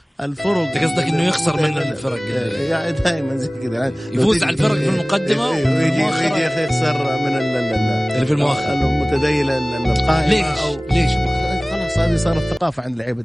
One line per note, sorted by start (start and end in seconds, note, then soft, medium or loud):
0.37 4.55 A2 soft
0.37 4.55 C#4 soft
0.37 4.55 E4 soft
0.37 4.55 G4 soft
0.37 4.55 B4 soft
0.37 0.74 E5 medium
0.75 1.09 F#5 medium
1.09 1.80 G5 medium
1.80 1.88 E5 medium
2.07 2.13 A#4 soft
2.16 2.47 B4 medium
2.51 3.42 C#5 medium
3.42 3.86 B4 medium
4.58 5.61 D3 medium
4.58 8.76 E4 soft
4.58 8.76 F#4 soft
4.58 8.76 A4 soft
4.58 8.76 C5 medium
4.58 5.29 C5 medium
5.30 5.62 D5 medium
5.64 6.66 C3 medium
5.64 6.00 E5 medium
6.00 6.32 F#5 medium
6.34 6.69 E5 medium
6.69 7.72 B2 medium
6.69 7.03 F#5 medium
7.05 7.40 F#5 medium
7.40 7.72 E5 medium
7.73 8.77 A2 medium
7.73 8.09 F#5 medium
8.09 8.19 E5 medium
8.47 9.16 F#5 medium
8.79 9.82 D2 medium
8.79 12.57 E4 medium
8.79 12.57 F#4 medium
8.79 12.57 A4 medium
8.79 12.57 C5 medium
9.16 9.48 A5 medium
9.50 9.85 A5 medium
9.85 10.87 C2 medium
9.85 10.20 F#5 medium
10.22 10.56 F#5 medium
10.57 10.66 E5 medium
10.91 11.93 B1 medium
10.91 11.23 F#5 medium
11.26 11.62 F#5 medium
11.62 12.15 E5 medium
11.96 12.57 A1 medium
12.15 12.33 D5 medium
12.33 12.57 D5 medium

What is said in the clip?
الفرق قصدك إنه يخسر من الفرق اللي- يعني دائما زي كذا. يعني يفوز على الفرق في إيه، وفي ويجي ويجي يخسر من ال- ال- ال- اللي في المؤخر. المتديله ال- ال- القائمة ليش؟ أو ليش أبو علي؟ خلاص هذه صارت ثقافة عند لعيبة